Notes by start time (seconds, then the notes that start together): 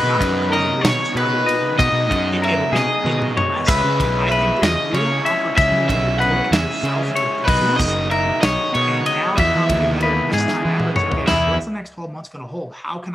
Already playing: B2 D#3 G#3 B3 D#4 B4 D#5
0.03 B2
0.21 F#2, kick, ride
0.52 A#4 D#5, ride
0.81 B2 C#5, snare, ride
0.86 C#5
1.15 B2 D#3 G#3 B3 D#4 B4, ride
1.46 D#5, ride
1.77 B2 D#3 G#3 B3 D#4 D#5, kick, ride
1.92 B2
2.11 F#2, kick, ride
2.42 A#4 E5, ride
2.72 B2 G#4, snare
2.76 D#5
3.03 B2 D#3 G#3 B3 D#4, high tom
3.22 mid tom
3.37 C#5, mid tom
3.67 C#2 C#3 G#3 C#4 E4 B4 E5, kick, crash, ride
3.84 C#3
4.00 B1, kick, ride
4.29 B4 E5, ride
4.62 E2 D#5, snare, ride
4.93 C#3 G#3 C#4 E4 C#5, ride
5.25 E5, ride
5.56 C#2 C#3 G#3 C#4 E4 E5, kick, ride
5.71 C#3
5.89 B1 E5, kick, ride
6.19 B4 F#5, ride
6.51 E2 G#4 E5, snare, ride
6.83 C#3 G#3 C#4, ride
6.87 E4
7.16 C#5, ride
7.45 B1 B2 D#3 G#3 B3 B4 D#5, kick, crash
7.50 D#4
7.62 B2
7.76 F#1 D#5, kick
7.80 ride
8.10 A#4 E5, ride
8.41 B1 C#5 D#5, snare, ride
8.73 B2 D#3 G#3 B3 D#4 C#5, ride
9.06 D#5, ride
9.37 E2 E3 G#3 B3 E4 E5, kick, ride
9.55 E3
9.69 D#2, kick, ride
10.01 B4, ride
10.32 G#2 G#4, snare
10.48 snare
10.63 E3 G#3 B3 E4
10.80 mid tom
10.96 C#5, mid tom
11.12 floor tom
11.27 E2 E3 B3 E4 G#4 E5, snare, floor tom, china